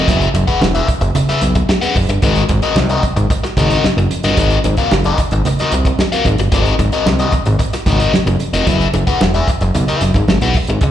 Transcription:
0.08 F#1 C#4 G#4 B4 E5, kick, closed hi-hat, muted conga
0.21 closed hi-hat
0.34 F#1, muted overdriven electric guitar stroke, closed hi-hat, muted conga
0.47 C#4 G#4 B4 F#5, kick, closed hi-hat
0.61 E1, muted overdriven electric guitar stroke, snare, high conga
0.75 C#4 G#4 B4 E5, closed hi-hat
0.87 muted overdriven electric guitar stroke, kick, closed hi-hat, muted conga
1.01 F#1, muted overdriven electric guitar stroke, closed hi-hat
1.15 muted overdriven electric guitar stroke, closed hi-hat, low conga
1.29 C#4 G#4 B4 E5, snare, closed hi-hat
1.41 B1, muted overdriven electric guitar stroke, snare, closed hi-hat
1.55 muted overdriven electric guitar stroke, kick, closed hi-hat
1.69 muted overdriven electric guitar stroke, snare, high conga
1.82 C#4 G#4 B4 F#5, closed hi-hat
1.95 F#1, muted overdriven electric guitar stroke, kick, open hi-hat, high conga
2.09 G1, muted overdriven electric guitar stroke, closed hi-hat
2.22 G#1 C4 F#4 A#4 D#5, kick, closed hi-hat, muted conga
2.35 closed hi-hat
2.49 G#1, muted overdriven electric guitar stroke, kick, closed hi-hat, muted conga
2.62 C4 F#4 A#4 D#5, closed hi-hat
2.76 C2, muted overdriven electric guitar stroke, snare, high conga
2.89 C4 F#4 A#4 D#5, closed hi-hat
3.03 muted overdriven electric guitar stroke, kick, closed hi-hat, muted conga
3.16 G#1, muted overdriven electric guitar stroke, closed hi-hat
3.30 muted overdriven electric guitar stroke, kick, closed hi-hat
3.44 muted overdriven electric guitar stroke, snare, closed hi-hat
3.57 G#1 C4 F#4 A#4 D#5, kick, snare, closed hi-hat, low conga
3.70 C4 F#4 A#4 D#5, closed hi-hat
3.84 F#1, muted overdriven electric guitar stroke, snare, high conga
3.97 F#1, muted overdriven electric guitar stroke, closed hi-hat
4.11 closed hi-hat, high conga
4.23 G1 C4 F#4 A#4 D#5, closed hi-hat
4.37 G#1 C4 F#4 A#4 D#5, kick, closed hi-hat, muted conga
4.50 closed hi-hat
4.64 G#1, muted overdriven electric guitar stroke, closed hi-hat, muted conga
4.77 C4 F#4 A#4 F5, kick, closed hi-hat
4.91 F#1, muted overdriven electric guitar stroke, snare, high conga
5.04 C4 F#4 A#4 D#5, closed hi-hat
5.18 muted overdriven electric guitar stroke, kick, closed hi-hat, muted conga
5.31 G#1, muted overdriven electric guitar stroke, closed hi-hat
5.45 muted overdriven electric guitar stroke, closed hi-hat, low conga
5.59 C4 F#4 A#4 D#5, snare, closed hi-hat
5.71 C2, muted overdriven electric guitar stroke, closed hi-hat
5.85 muted overdriven electric guitar stroke, kick, closed hi-hat
5.99 muted overdriven electric guitar stroke, snare, high conga
6.12 C4 F#4 A#4 F5, closed hi-hat
6.25 G#1, muted overdriven electric guitar stroke, kick, closed hi-hat, high conga
6.38 G1, muted overdriven electric guitar stroke, closed hi-hat
6.52 G#1 C4 F#4 A#4 D#5, kick, closed hi-hat, muted conga
6.66 closed hi-hat
6.79 G#1, muted overdriven electric guitar stroke, kick, closed hi-hat, muted conga
6.92 C4 F#4 A#4 D#5, closed hi-hat
7.06 C2, muted overdriven electric guitar stroke, snare, high conga
7.19 C4 F#4 A#4 D#5, closed hi-hat
7.32 muted overdriven electric guitar stroke, kick, closed hi-hat, muted conga
7.46 G#1, muted overdriven electric guitar stroke, closed hi-hat
7.59 muted overdriven electric guitar stroke, kick, closed hi-hat
7.73 muted overdriven electric guitar stroke, snare, closed hi-hat
7.86 G#1 C4 F#4 A#4 D#5, kick, closed hi-hat, low conga
8.00 C4 F#4 A#4 D#5, closed hi-hat
8.13 F#1, muted overdriven electric guitar stroke, snare, high conga
8.26 F#1, muted overdriven electric guitar stroke, closed hi-hat
8.39 closed hi-hat, high conga
8.53 F1 C4 F#4 A#4 D#5, closed hi-hat
8.67 F#1 E4 G#4 B4 E5, kick, closed hi-hat, muted conga
8.80 closed hi-hat
8.94 F#1, muted overdriven electric guitar stroke, closed hi-hat, muted conga
9.07 E4 G#4 B4 F#5, kick, closed hi-hat
9.21 E1, muted overdriven electric guitar stroke, snare, high conga
9.34 E4 G#4 B4 E5, closed hi-hat
9.48 muted overdriven electric guitar stroke, kick, closed hi-hat
9.61 F#1, muted overdriven electric guitar stroke, closed hi-hat
9.74 B1, muted overdriven electric guitar stroke, closed hi-hat, low conga
9.88 E4 G#4 B4 E5, closed hi-hat
10.01 F#1, muted overdriven electric guitar stroke, snare, closed hi-hat
10.14 G#1, muted overdriven electric guitar stroke, kick, closed hi-hat
10.28 G#1, muted overdriven electric guitar stroke, snare, high conga
10.41 B1 E4 G#4 B4 F#5, closed hi-hat
10.54 muted overdriven electric guitar stroke, kick, open hi-hat, high conga
10.67 G#1, muted overdriven electric guitar stroke, closed hi-hat
10.81 C#2, muted overdriven electric guitar stroke, kick, closed hi-hat

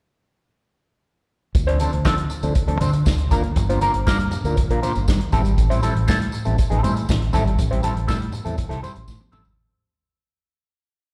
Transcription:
1.55 D2, muted clean electric guitar stroke, kick, closed hi-hat, tambourine, muted conga
1.67 F3 C4 D4 C5, closed hi-hat
1.80 F3 C4 D4 A4, closed hi-hat, tambourine, muted conga
1.93 D2, muted clean electric guitar stroke, closed hi-hat
2.05 D3 F3 C4 D4 A4, kick, snare, tambourine, high conga
2.17 muted clean electric guitar stroke, closed hi-hat
2.30 muted clean electric guitar stroke, closed hi-hat, tambourine
2.43 D2 F3 C4 D4 A4, closed hi-hat, tambourine
2.55 muted clean electric guitar stroke, kick, closed hi-hat, tambourine, muted conga
2.68 D2 F3 C4 D4 A4, closed hi-hat
2.80 D3 F3 C4 D4 C5, closed hi-hat, tambourine, muted conga, low conga
2.93 muted clean electric guitar stroke, closed hi-hat, tambourine
3.06 D2, kick, snare, tambourine, high conga
3.18 muted clean electric guitar stroke, closed hi-hat
3.31 G1 A#3 D4 F4 A#4, kick, closed hi-hat, tambourine, high conga
3.43 muted clean electric guitar stroke, closed hi-hat
3.56 G1, muted clean electric guitar stroke, kick, closed hi-hat, tambourine, muted conga
3.69 A#3 D4 F4 C5, closed hi-hat, tambourine
3.81 A#3 D4 F4 A#4, closed hi-hat, tambourine, muted conga
3.94 G1, muted clean electric guitar stroke, closed hi-hat
4.06 G2 A#3 D4 F4 A#4, kick, snare, tambourine, high conga
4.20 muted clean electric guitar stroke, closed hi-hat
4.31 muted clean electric guitar stroke, closed hi-hat, tambourine, low conga
4.44 D2 A#3 D4 F4 A#4, closed hi-hat, tambourine
4.57 kick, closed hi-hat, tambourine, muted conga, low conga
4.70 A#1 A#3 D4 F4 A#4, closed hi-hat
4.82 A#3 D4 F4 C5, closed hi-hat, tambourine, muted conga
4.95 G1, muted clean electric guitar stroke, closed hi-hat, tambourine
5.08 G2, kick, snare, tambourine, high conga
5.20 muted clean electric guitar stroke, closed hi-hat
5.32 A1 G3 C4 E4 A4, kick, closed hi-hat, tambourine, high conga
5.44 G#1, muted clean electric guitar stroke, closed hi-hat, tambourine
5.57 A1, muted clean electric guitar stroke, kick, closed hi-hat, tambourine, muted conga
5.70 G3 C4 E4 C5, closed hi-hat, tambourine
5.82 G3 C4 E4 A4, closed hi-hat, tambourine, muted conga
5.96 A1, muted clean electric guitar stroke, closed hi-hat
6.07 A2 G3 C4 E4 A4, kick, snare, tambourine, high conga
6.21 muted clean electric guitar stroke, closed hi-hat
6.32 muted clean electric guitar stroke, closed hi-hat, tambourine
6.45 A1 G3 C4 E4 A4, closed hi-hat, tambourine
6.58 muted clean electric guitar stroke, kick, closed hi-hat, tambourine, muted conga
6.70 A1 G3 C4 E4 A4, closed hi-hat
6.83 A2 G3 C4 E4 C5, closed hi-hat, tambourine, muted conga, low conga
6.96 muted clean electric guitar stroke, closed hi-hat, tambourine
7.09 A1, kick, snare, tambourine, high conga
7.21 muted clean electric guitar stroke, closed hi-hat
7.33 G#1 G3 C4 E4 A4, kick, closed hi-hat, tambourine, high conga
7.46 muted clean electric guitar stroke, closed hi-hat
7.58 A1, muted clean electric guitar stroke, kick, closed hi-hat, tambourine, muted conga
7.71 G3 C4 E4 C5, closed hi-hat
7.83 G3 C4 E4 A4, closed hi-hat, tambourine, muted conga
7.95 A1, muted clean electric guitar stroke, closed hi-hat
8.07 A2 G3 C4 E4 A4, kick, snare, tambourine, high conga
8.20 muted clean electric guitar stroke, closed hi-hat
8.32 muted clean electric guitar stroke, closed hi-hat, tambourine, low conga
8.45 E2 G3 C4 E4 A4, closed hi-hat, tambourine
8.57 muted clean electric guitar stroke, kick, closed hi-hat, tambourine, muted conga, low conga
8.69 C2 G3 C4 E4 A4, snare, closed hi-hat
8.82 G3 C4 E4 C5, closed hi-hat, tambourine, muted conga, low conga
8.95 A1, muted clean electric guitar stroke, closed hi-hat, tambourine
9.08 A2, kick, snare, tambourine, high conga
9.20 muted clean electric guitar stroke, high tom
9.32 A1 G3 C4 E4 A4, mid tom, tambourine, high conga
9.45 G#1, floor tom, tambourine

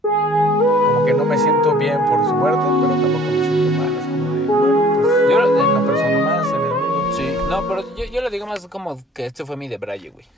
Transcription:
0.04 D#3 G#3 B3 G#4
0.59 B4
1.08 B4
1.15 A#4
1.71 G#4
2.26 C#4 F#4
4.48 E3 G#3 G#4
5.04 B4
5.60 C#5
5.87 D#5
6.43 C#5
6.70 F3 A#3 A#4 C#5
7.79 B4

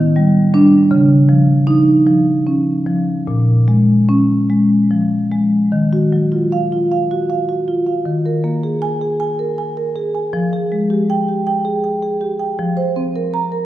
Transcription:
Already playing: D#3
0.16 G3
0.54 G3 D4
0.91 C#3
1.29 F3
1.67 D#4
2.07 F3
2.47 C#4
2.86 F3
3.27 A#2
3.68 G#3
4.09 C#4
4.50 G#3
4.91 F3
5.32 G#3
5.72 D#3
5.93 F#4
6.12 F#3
6.32 F4
6.52 F5
6.72 F4
6.92 F5
7.11 F#4
7.30 F5
7.49 F#4
7.68 F4
7.86 F5
8.06 D#3
8.26 A#4
8.44 A#3
8.63 G#4
8.82 G#5
9.01 G#4
9.20 G#5
9.39 A#4
9.58 G#5
9.77 A#4
9.96 G#4
10.15 G#5
10.33 F3
10.53 G#4
10.72 G#3
10.90 G4
11.10 G5
11.28 G4
11.47 G5
11.65 G#4
11.84 G5
12.03 G#4
12.21 G4
12.39 G5
12.59 F3
12.77 C5
12.96 C4
13.16 A#4
13.34 A#5
13.52 A#4

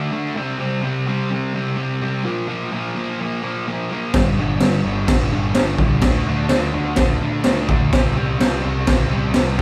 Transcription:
Already playing: D3 A3 D4
0.11 D3 A3 D4
0.36 C3 G3 C4
0.59 C3 G3 C4
0.82 C3 G3 C4
1.07 C3 G3 C4
1.31 C3 G3 C4
1.54 C3 G3 C4
1.77 C3 G3 C4
2.02 C3 G3 C4
2.25 A#2 F3 A#3
2.48 A#2 F3 A#3
2.72 A#2 F3 A#3
2.95 A#2 F3 A#3
3.20 A#2 F3 A#3
3.43 A#2 F3 A#3
3.68 A#2 F3 A#3
3.91 A#2 F3 A#3
4.14 G1 G2 D3 G3, kick, snare, crash
4.37 G1 G2 D3 G3
4.60 G1 G2 D3 G3, snare, crash
4.85 G1 G2 D3 G3
5.08 G2 D3 G3, kick, snare, crash
5.32 G1 G2 D3 G3
5.55 G1 G2 D3 G3, snare, crash
5.78 C2 G2 D3 G3, kick
6.01 D2 D3 A3 D4, kick, snare, crash
6.27 D2 D3 A3 D4
6.49 D2 D3 A3 D4, snare, crash
6.73 D2 D3 A3 D4
6.96 D2 D3 A3 D4, kick, snare, crash
7.21 D2 D3 A3 D4
7.44 D2 D3 A3 D4, snare, crash
7.68 D2 D3 A3 D4, kick
7.93 C2 C3 G3 C4, kick, snare, crash
8.15 C2 C3 G3 C4
8.39 C2 C3 G3 C4, snare, crash
8.63 C2 C3 G3 C4
8.87 C2 C3 G3 C4, kick, snare, crash
9.11 C2 C3 G3 C4
9.34 C2 C3 G3 C4, snare, crash

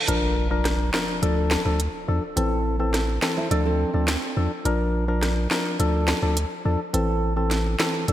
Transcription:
0.08 A#1 F3 D4 A#4, closed hi-hat, impact
0.51 F3 D4 A#4
0.65 cross-stick, snare, closed hi-hat
0.93 F3 D4 A#4, snare
1.22 D2 F3 D4 A4, closed hi-hat
1.51 snare
1.65 D2 F3 D4 A4
1.80 closed hi-hat
2.08 E2 F3 D4 A4
2.36 A1 E3 C4 A4, closed hi-hat
2.79 E3 C4 A4
2.94 cross-stick, snare, closed hi-hat
3.22 E3 C4 A4, snare
3.37 E4 C5
3.51 D2 F3 D4 F4 A4 D5, closed hi-hat
3.65 C4 A4
3.94 D2 F3 D4 A4
4.08 snare, closed hi-hat
4.37 E2 F3 D4 A4
4.65 A#1 F3 D4 A#4, closed hi-hat
5.08 F3 D4 A#4
5.23 cross-stick, snare, closed hi-hat
5.51 F3 D4 A#4, snare
5.79 D2 F3 D4 A4, closed hi-hat
6.08 snare
6.22 D2 F3 D4 A4
6.37 closed hi-hat
6.65 E2 F3 D4 A4
6.93 A1 E3 C4 A4, closed hi-hat
7.36 E3 C4 A4
7.51 snare, closed hi-hat
7.79 E3 C4 A4, snare
8.08 D2 F3 D4 A4, closed hi-hat

